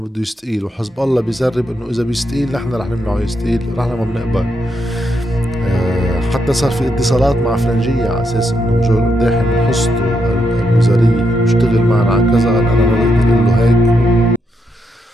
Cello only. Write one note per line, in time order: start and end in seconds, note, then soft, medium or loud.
0.56 2.12 F3 loud
2.16 2.71 D#3 medium
2.70 3.77 F3 medium
3.75 4.83 D#3 medium
4.86 7.01 D#3 medium
7.00 8.60 F3 medium
9.11 10.21 D#3 medium
10.20 11.27 F3 medium
11.28 12.37 F3 medium
12.36 13.45 D#3 medium
13.44 14.36 F3 loud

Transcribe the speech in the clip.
بده يستقيل وحزب الله بيزرب إنه إذا بيستقيل نحن رح نمنعه يستقيل نحن ما بنقبل. أه حتى صار في اتصالات مع فرنجية على أساس إنه جور قرداحي من حصته الوزارية إنه اشتغل معنا على كذا قال أنا ما بقدر أقول له هيك و